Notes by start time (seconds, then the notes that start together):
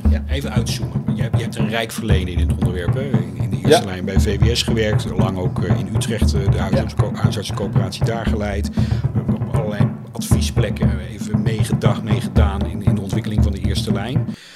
0.05 taiko, taiko high
0.31 taiko
0.44 taiko high
0.56 taiko, taiko low-mid, taiko mid, taiko high
0.69 taiko low-mid, taiko mid
0.82 taiko low-mid, taiko mid
0.95 taiko low-mid, taiko mid, taiko high
1.08 taiko low-mid, taiko mid, taiko high
1.20 taiko low-mid, taiko mid
1.34 taiko low-mid, taiko mid
1.47 taiko high
1.59 taiko low-mid, taiko mid, taiko high
1.98 taiko high
2.10 taiko, taiko low-mid, taiko mid, taiko high
2.36 taiko, taiko low-mid, taiko mid
2.49 taiko low-mid, taiko mid, taiko high
2.62 taiko, taiko low-mid, taiko mid, taiko high
2.88 taiko low-mid, taiko mid
3.01 taiko high
3.14 taiko low-mid, taiko mid, taiko high
3.40 taiko low-mid, taiko mid
3.53 taiko low-mid, taiko mid, taiko high
3.65 taiko low-mid, taiko mid, taiko high
3.78 taiko high
4.04 taiko high
4.16 taiko, taiko low-mid, taiko mid, taiko high
4.29 taiko low-mid, taiko mid
4.42 taiko, taiko low-mid, taiko mid
4.68 taiko, taiko low-mid, taiko mid, taiko high
4.93 taiko low-mid, taiko mid
5.06 taiko high
5.19 taiko low-mid, taiko mid, taiko high
5.45 taiko low-mid, taiko mid
5.57 taiko low-mid, taiko mid, taiko high
5.70 taiko low-mid, taiko mid, taiko high
5.95 taiko low-mid, taiko mid
6.08 taiko high
6.22 taiko, taiko low-mid, taiko mid, taiko high
6.35 taiko low-mid, taiko mid
6.48 taiko, taiko low-mid, taiko mid
6.60 taiko high
6.73 taiko, taiko low-mid, taiko mid, taiko high
6.99 taiko low-mid, taiko mid
7.11 taiko high
7.24 taiko low-mid, taiko mid, taiko high
7.50 taiko low-mid, taiko mid
7.63 taiko low-mid, taiko mid, taiko high
7.75 taiko low-mid, taiko mid, taiko high
8.01 taiko low-mid, taiko mid
8.14 taiko high
8.27 taiko, taiko high
8.53 taiko
8.64 taiko high
8.77 taiko, taiko low-mid, taiko mid, taiko high
8.91 taiko low-mid, taiko mid
9.03 taiko low-mid, taiko mid
9.16 taiko low-mid, taiko mid, taiko high
9.28 taiko low-mid, taiko mid, taiko high
9.41 taiko low-mid, taiko mid
9.54 taiko low-mid, taiko mid
9.68 taiko high
9.80 taiko low-mid, taiko mid, taiko high
10.19 taiko high
10.31 taiko, taiko low-mid, taiko mid, taiko high
10.57 taiko, taiko low-mid, taiko mid
10.70 taiko high
10.82 taiko, taiko low-mid, taiko mid, taiko high
11.21 taiko high
11.34 taiko low-mid, taiko mid, taiko high
11.46 taiko low-mid, taiko mid
11.58 taiko low-mid, taiko mid
11.72 taiko low-mid, taiko mid, taiko high
11.85 taiko low-mid, taiko mid, taiko high
11.98 taiko high
12.10 taiko low-mid, taiko mid
12.24 taiko high
12.36 taiko, taiko low-mid, taiko high
12.61 taiko low-mid, taiko high
12.75 taiko high
12.87 taiko low-mid, taiko high
13.13 taiko low-mid, taiko high
13.26 taiko high
13.38 taiko, taiko low-mid, taiko high
13.64 taiko, taiko low-mid, taiko high
13.77 taiko low-mid, taiko high
13.90 taiko low-mid, taiko high
14.15 taiko low-mid, taiko high
14.28 taiko high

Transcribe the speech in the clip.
Ja. Even uitzoomen. Je hebt, je hebt een rijk verleden in dit onderwerp. Hè? In, in de eerste Ja. lijn bij VWS gewerkt. Lang ook eh, in Utrecht eh, de huisartsenco- huisartsencoöperatie daar geleid. Eh, op allerlei adviesplekken even meegedacht, meegedaan in, in de ontwikkeling van de eerste lijn.